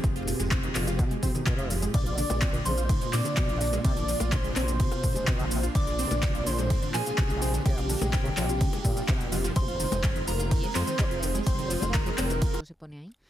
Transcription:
Already playing: F3 C4 G4 G#4
0.04 F1 F3 F4, kick, closed hi-hat, shaker
0.16 F4 F5, closed hi-hat
0.28 F3 F4, open hi-hat, shaker
0.40 F1 G#3 G#4, closed hi-hat, shaker
0.51 C4 C5, kick, clap, closed hi-hat, shaker
0.63 D#3 D#4, closed hi-hat
0.75 F1 F3 F4, clap, open hi-hat, shaker
0.87 F4 F5, closed hi-hat, shaker
0.99 F3 F4, kick, closed hi-hat, shaker
1.11 G#3 G#4, closed hi-hat
1.23 F2 C4 C5, kick, open hi-hat, shaker
1.35 D#3 D#4, closed hi-hat, shaker
1.47 F3 F4, kick, clap, closed hi-hat, shaker
1.59 F1 F4 F5, closed hi-hat
1.70 F3 F4, open hi-hat, shaker
1.82 G#3 G#4, closed hi-hat, shaker
1.94 A#1 F3 A#3 D4 F4 D5 D6, kick, closed hi-hat, ride, shaker
2.06 F4 F5, closed hi-hat
2.18 D3 D4, open hi-hat, shaker
2.30 A#1 G#3 G#4, closed hi-hat, high bongo, high conga, shaker
2.42 C4 C5, kick, clap, closed hi-hat, ride, shaker
2.54 D3 D4, closed hi-hat
2.65 A#1 F3 F4 C5 C6, open hi-hat, shaker
2.78 F4 F5, closed hi-hat, shaker
2.89 D3 D4, kick, closed hi-hat, ride, shaker
3.01 G#3 G#4, closed hi-hat
3.13 A#2 C4 C5 D5 D6, clap, open hi-hat, shaker
3.25 D3 D4, closed hi-hat, shaker
3.37 F3 F4, kick, clap, closed hi-hat, ride, shaker
3.49 A#1 F4 F5, closed hi-hat
3.61 D3 D4, open hi-hat, shaker
3.73 G#3 G#4, closed hi-hat, shaker
3.84 A#1 C4 C5 D5 D6, kick, closed hi-hat, ride, shaker
3.97 D3 D4, closed hi-hat
4.08 F3 F4, open hi-hat, shaker
4.20 A#1 F4 F5, closed hi-hat, high bongo, high conga, shaker
4.32 D3 D4 C5 C6, kick, clap, closed hi-hat, ride, shaker
4.44 G#3 G#4, closed hi-hat
4.56 A#1 C4 C5, clap, open hi-hat, cowbell, shaker
4.68 D3 D4, closed hi-hat, shaker
4.80 F3 F4, kick, closed hi-hat, ride, shaker
4.92 F4 F5, closed hi-hat, high bongo
5.04 A#2 D3 D4, kick, open hi-hat, shaker
5.16 G#3 G#4, closed hi-hat, shaker
5.27 C4 C5, kick, clap, closed hi-hat, ride, shaker
5.39 A#1 D3 D4, closed hi-hat
5.51 F3 F4, open hi-hat, shaker
5.63 F4 F5, closed hi-hat, shaker
5.75 A#1 D3 D4 D5 D6, kick, closed hi-hat, ride, shaker
5.87 G#3 G#4, closed hi-hat
5.99 C4 C5, open hi-hat, shaker
6.11 A#1 D3 D4, closed hi-hat, high bongo, high conga, shaker
6.23 F3 F4, kick, clap, closed hi-hat, ride, shaker
6.35 F4 F5, closed hi-hat
6.46 A#1 D3 D4 C5 C6, open hi-hat, shaker
6.58 G#3 G#4, closed hi-hat, shaker
6.70 C4 C5, kick, closed hi-hat, ride, shaker
6.82 D3 D4, closed hi-hat
6.94 A#2 F3 F4 G#4 G#5, clap, open hi-hat, shaker
7.06 F4 F5, closed hi-hat, shaker
7.18 D3 D4, kick, clap, closed hi-hat, ride, shaker
7.30 A#1 G#3 G#4, closed hi-hat
7.42 C4 C5, open hi-hat, shaker
7.54 D3 D4, closed hi-hat, shaker
7.66 A#1 F3 F4 G4 G5, kick, closed hi-hat, ride, shaker
7.78 F4 F5, closed hi-hat
7.89 D3 D4, open hi-hat, shaker
8.01 A#1 G#3 G#4, closed hi-hat, high bongo, high conga, shaker
8.13 C4 C5 G5, kick, clap, closed hi-hat, ride, shaker
8.25 D3 D4, closed hi-hat
8.37 A#1 F3 F4, clap, open hi-hat, cowbell, shaker
8.49 F4 F5, closed hi-hat, shaker
8.61 D3 D4, kick, closed hi-hat, ride, shaker
8.73 G#3 G#4, closed hi-hat, high bongo
8.85 A#2, kick, open hi-hat, high bongo, shaker
8.97 F3 F4, closed hi-hat, shaker
9.08 F4 F5, kick, clap, closed hi-hat, ride, shaker
9.20 F1, closed hi-hat
9.32 F3 F4, open hi-hat, shaker
9.44 F3 F4, closed hi-hat, shaker
9.56 F1 F3 C4 F4 G#4 C5 C6, kick, closed hi-hat, ride, shaker
9.68 F4 F5, closed hi-hat
9.80 D#3 D#4, open hi-hat, shaker
9.92 F1 G#3 G#4, closed hi-hat, high bongo, high conga, shaker
10.04 C4 C5, kick, clap, closed hi-hat, ride, shaker
10.16 D#3 D#4, closed hi-hat
10.27 F1 F3 F4 A#4 A#5, open hi-hat, shaker
10.40 F4 F5, closed hi-hat, shaker
10.51 D#3 D#4, kick, closed hi-hat, ride, shaker
10.63 G#3 G#4, closed hi-hat
10.75 F2 C4 C5 C6, clap, open hi-hat, shaker
10.87 D#3 D#4, closed hi-hat, shaker
10.99 F3 F4, kick, clap, closed hi-hat, ride, shaker
11.11 F1 F4 F5, closed hi-hat
11.23 D#3 D#4, open hi-hat, shaker
11.35 G#3 G#4, closed hi-hat, shaker
11.46 F1 C4 C5 C6, kick, closed hi-hat, ride, shaker
11.59 D#3 D#4, closed hi-hat
11.70 F3 F4, open hi-hat, shaker
11.82 F1 F4 F5, closed hi-hat, high bongo, high conga, shaker
11.94 D#3 D#4 A#4 A#5, kick, clap, closed hi-hat, ride, shaker
12.06 G#3 G#4, closed hi-hat
12.18 F1 C4 C5, clap, open hi-hat, cowbell, shaker
12.30 D#3 D#4, closed hi-hat, shaker
12.42 F3 F4, kick, closed hi-hat, ride, shaker
12.54 F4 F5, closed hi-hat, high bongo

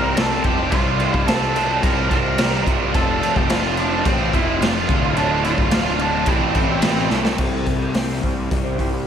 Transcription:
Already playing: C2 C3 G3 C4 F4 G4 A#4 C5 A#5
0.03 C4 F4 G4 C5
0.17 C3 G3 C4 F4 G4 A4 C5 A5, snare, crash
0.30 C4 F4 G4 C5
0.43 F1 C4 F4 G4 C5 G5, kick, crash
0.57 C4 F4 G4 C5
0.72 C2 C3 G3 C4 F4 G4 C5 F5, kick, crash
0.99 C4 F4 G4 C5, crash
1.10 G4 C5 E5, kick
1.14 C2 C4 F4
1.26 C3 G3 C4 F4 G4 A4 C5 A5, snare, crash
1.55 C3 G3 C4 F4 G4 C5, crash
1.69 C4 F4 G4 C5
1.83 C2 A#4 A#5, kick, crash
1.96 C4 F4 G4 C5
2.09 C2 C4 F4 G4 A#4 C5 A#5, kick, crash
2.22 C4 F4 G4 C5
2.36 C3 G3 C4 F4 G4 C5, snare, crash
2.51 C4 F4 G4 C5
2.65 C2 C4 F4 G4 C5, kick, crash
2.80 C4 F4 G4 C5
2.92 F1 F2 C3 F3 A3 C4 F4 A4, kick, crash
2.96 C3 F3 A5
3.20 F3 A3 C4 F4, crash
3.34 F1 F3 A3 C4 F4 G4 G5, kick
3.47 F2 C3 F3 A3 C4 F4, snare, crash
3.52 F5
3.76 F2 C3 F3 A3 C4 D4 F4 D5, crash
3.91 F3 A3 C4 F4
4.05 A1 C4 C5, kick, crash
4.18 F3 A3 C4 F4
4.32 F1 F3 A3 C4 E4 F4 E5, kick, crash
4.47 F3 A3 C4 F4
4.60 F2 C3 F3 A3 C4 F4 F5, snare, crash
4.75 F3 A3 C4 F4
4.89 D1 D2 A2 D3 A3 F4, kick, crash
5.02 D3 A3 F4
5.15 D1 D2 A2 D3 A3 D4 F4 D5, crash
5.43 A2 D3 A3 F4 F5, crash
5.57 D1 D3 A3 F4, kick
5.69 D2 A2 D3 A3 F4, snare, crash
5.98 A2 D3 A3 F4 D5, crash
6.02 D4
6.12 D3 A3 F4
6.25 A1 A2 E3 A3 C4 E4 A4 C5, kick, crash
6.31 A3
6.41 A3 C4 E4 A4
6.55 A1 A3 C4 E4 A4, kick, crash
6.68 A3 C4 E4 A4
6.82 A1 A2 E3 A3 C4 E4 A4, snare, crash
6.96 A3 C4 E4 A4
7.09 C2 E3 A3 C4 E4 A4, snare
7.14 A2
7.24 A3 C4 E4 A4, snare
7.37 C2 C3 G3 C4 E4 G4 C5, kick, crash
7.66 C2, kick, open hi-hat
7.78 C4 E4 G4 C5
7.93 C3 G3 C4 E4 G4 C5, snare, open hi-hat
8.07 C4 E4 G4 C5, snare
8.23 C2, kick, open hi-hat
8.35 muted clean electric guitar stroke
8.50 C2 C3 G3 C4, kick, open hi-hat
8.64 C4 E4 G4 C5
8.77 C2 C4 E4 G4 C5, kick, open hi-hat
8.91 muted clean electric guitar stroke

